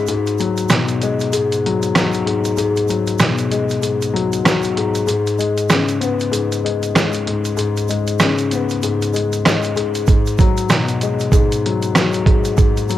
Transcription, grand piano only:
Already playing: C#3
0.08 G#2
0.40 F#3
0.69 B2
1.03 G#3
1.33 G#2
1.66 F#3
1.96 F#3
2.26 G#2
2.57 G#2
2.89 F#3
3.19 B2
3.51 G#3
3.82 G#2
4.14 F#3
4.45 F#3
4.77 G#2
5.07 G#2
5.39 G#3
5.71 C#3
6.01 B3
6.32 G#2
6.65 G#3
6.96 G#3
7.27 G#2
7.57 G#2
7.89 G#3
8.22 C#3
8.53 B3
8.83 G#2
9.13 G#3
9.45 G#3
9.76 G#2
10.08 G#2
10.40 F#3
10.69 B2
11.03 G#3
11.33 G#2
11.66 F#3
11.96 F#3
12.26 G#2
12.57 G#2
12.90 F#3

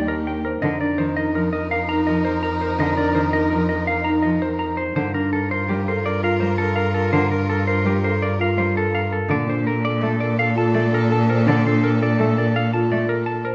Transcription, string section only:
Already playing: D4 G4
0.62 D#4 A#4
4.96 F4 A#4
9.30 D4 A4

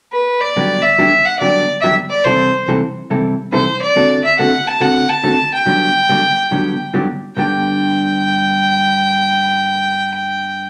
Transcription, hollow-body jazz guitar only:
0.56 G2 D3 F#3 B3 D4 G4
0.98 G2 D3 F#3 B3 D4 G4
1.41 G2 D3 F#3 B3 D4 G4
1.83 G2 D3 F#3 B3 D4 G4
2.25 C3 E3 G3 C4 E4 A4
2.68 C3 E3 G3 C4 E4 A4
3.10 C3 E3 G3 C4 E4 A4
3.52 C3 E3 G3 C4 E4 A4
3.96 D3 A3 C4 F#4 A4
4.39 D3 A3 C4 F#4 A4
4.80 D3 A3 C4 F#4 A4
5.23 D3 A3 C4 F#4 A4
5.66 G2 D3 F#3 B3 D4 G4
6.09 G2 D3 F#3 B3 D4 G4
6.51 G2 D3 F#3 B3 D4 G4
6.94 G2 D3 F#3 B3 D4 G4
7.37 G2 D3 B3 D4 G4

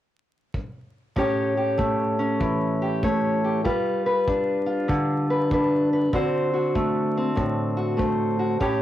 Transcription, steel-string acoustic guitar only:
1.16 A2 C#4 G4 C#5
1.57 G4
1.78 A3
2.19 C#4
2.40 E3
2.82 G4
3.04 A3 C#5
3.44 G4
3.64 G3 F4 B4
4.06 B4
4.28 D4
4.66 F4
4.88 D3
5.30 B4
5.52 D4 B4
5.93 B4
6.13 D3 C4 F#4 C5
6.54 F#4
6.75 A3
7.17 C4
7.36 A2
7.77 F#4
7.97 A3 C5
8.39 F#4
8.60 A2 C#4 G4 C#5

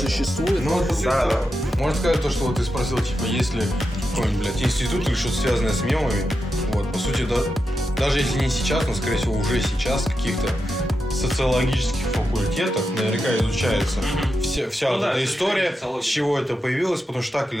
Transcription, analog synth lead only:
0.06 A#4
0.38 A#4
0.69 A#4
1.00 F#4
1.31 A#4
1.52 G4
1.73 B4
2.04 B4
2.35 B4
2.67 A#4
2.98 B4
3.19 A#4
3.40 B4
3.71 B4
4.02 B4
4.33 A#4
4.65 B4
4.85 A#4
5.06 C#5
5.38 C#5
5.69 C#5
6.00 B4
6.31 G4
6.52 F#4
6.73 A#4
7.04 A#4
7.35 A#4
7.67 F#4
7.98 A#4
8.19 G4
8.40 B4
8.71 B4
9.02 B4
9.33 A#4
9.65 B4
9.85 A#4
10.06 C#5
10.38 C#5
10.69 C#5
11.00 B4
11.31 C#5
11.52 B4
11.73 B4
12.04 B4
12.35 B4
12.67 A#4
12.98 F#4
13.19 E4
13.40 A#4
13.71 A#4
14.02 A#4
14.33 F#4

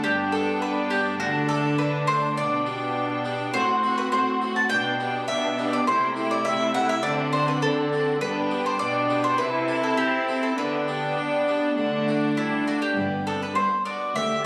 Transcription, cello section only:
0.04 G2
1.20 D3
2.37 B2
3.54 A2
4.12 A2
4.70 B2
5.29 B2
5.87 C3
6.45 C3
7.04 D3
7.62 D3
8.21 G2
8.80 B2
9.39 C3
9.98 C4
10.58 D3
11.18 D4
11.77 D3
12.37 D4
12.97 G2
14.15 D2

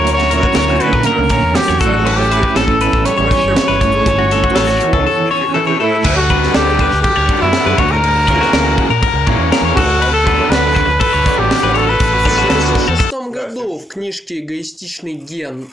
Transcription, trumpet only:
0.14 C#5
0.36 C#5
0.58 C#5
0.81 B4
1.05 A#4
1.55 G4
1.79 F#4
2.17 G4
2.56 A4
3.05 C#5
5.80 E4
6.17 F#4
6.55 G4
7.02 G4
7.41 E4
7.80 F#4
7.91 A#4
9.76 F#4
10.12 A4
10.50 B4
11.02 B4
11.39 G4
11.77 A4
11.89 B4

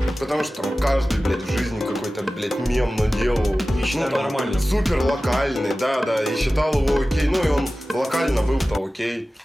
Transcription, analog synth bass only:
0.78 A1
1.10 G1
1.25 E2
2.66 D1
2.75 F#1
2.98 D1
3.45 G1
3.68 G1
4.53 G1
4.86 D1
5.00 D2
6.41 E1
6.50 G#1
6.73 E1
7.11 B1
7.20 G#1
7.43 A1
8.28 A1
8.61 G1

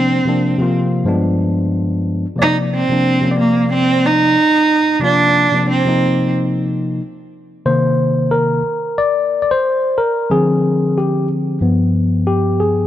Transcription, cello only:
Already playing: C4
2.42 D#4
2.75 C4
3.39 A#3
3.73 C4
4.06 D#4
5.04 D4
5.70 C4

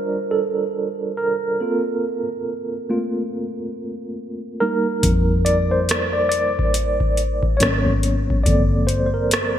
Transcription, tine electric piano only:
Already playing: G3 D4 F4 A#4 C5 D5 D#5
0.31 A4
1.17 A#4
1.60 A#3 C4 F4 A4
2.90 A3 A#3 C4 F4
4.60 G3 A#3 D#4 A#4
5.45 D5
5.71 C5
6.13 D5
6.29 D5
7.57 F#3 A#3 B3 C#4 C#5
8.43 F3 A#3 C4 A4 D5
8.87 C5
9.06 C5
9.14 A#4

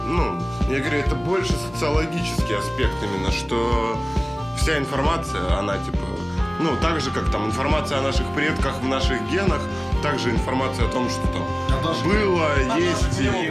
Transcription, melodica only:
Already playing: G4
0.78 G4
0.84 F4
1.73 F4
2.40 C5
2.84 A#4
3.50 A4
4.37 G4
5.27 G4
5.95 A#4
6.39 G#4
7.06 G4
7.95 F4
8.85 F4
9.50 C5
9.95 A#4
10.38 A4
10.61 A#4
10.82 C5

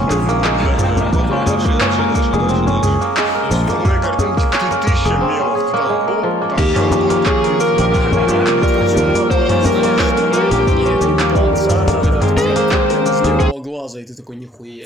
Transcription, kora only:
Already playing: F3 A#3 C#4 A#4
0.10 G#4
0.29 A#3
0.44 G#3
0.63 A#4
0.79 F3
0.97 A#3
1.13 A#3
1.31 C#4
1.47 G#4
1.65 A#3
1.81 C#4
1.99 A#4
2.15 A#3
2.33 G#4
2.49 C4
2.67 C#4
2.83 G#4
3.01 A#3
3.17 G#3
3.35 A#4
3.51 F3
3.69 A#3
3.85 A#3
4.03 C#4
4.19 G#4
4.37 A#3
4.53 C#4
4.71 A#4
4.87 A#3
5.05 G#4
5.21 C4
5.39 C#4
5.55 G#4
5.74 A#3
5.89 G#3
6.08 A#4
6.23 F3
6.42 A#3
6.57 A#3
6.76 C#4
6.91 G4
7.10 A#3
7.26 C#4
7.44 A#4
7.60 A#3
7.78 G4
7.94 C4
8.13 C#4
8.28 G4
8.47 A#3
8.62 G3
8.81 A#4
8.97 F3
9.15 A#3
9.31 A#3
9.49 C#4
9.65 G4
9.83 A#3
9.99 C#4
10.18 A#4
10.33 A#3
10.51 G4
10.67 C4
10.86 C#4
11.01 G4
11.20 A#3
11.35 G3
11.53 A#4
11.69 F3
11.88 A#3
12.03 A#3
12.22 C4
12.37 G#4
12.56 A#3
12.71 C4
12.90 A#4
13.06 A#3
13.24 G#4
13.40 C4

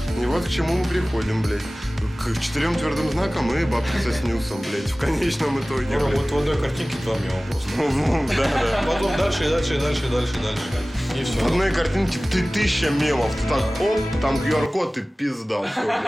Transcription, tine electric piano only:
0.06 A3 C4 E4
0.10 A4
2.73 A3 C4 E4 C5
3.10 A3 C4 E4
3.14 A4
5.76 A3 C4 E4 C5
6.14 B3 D4 F4 A4
8.81 B3 D4 F4 D5
9.18 B3 D4 F4 A4
11.09 B3 D4 F4 B4
12.22 A3 C4 E4
12.26 A4
14.12 A3 C4 E4 B4

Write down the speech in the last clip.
И вот к чему мы приходим, блядь. К четырем твердым знакам и бабки со снюсом, блядь, в конечном итоге, блядь. будет в одной картинке два мема просто. Да, да. Потом дальше, и дальше, и дальше, и дальше, и дальше. И все. В одной картинке ты тысяча мемов. Ты так, оп, там QR-код, ты пизда.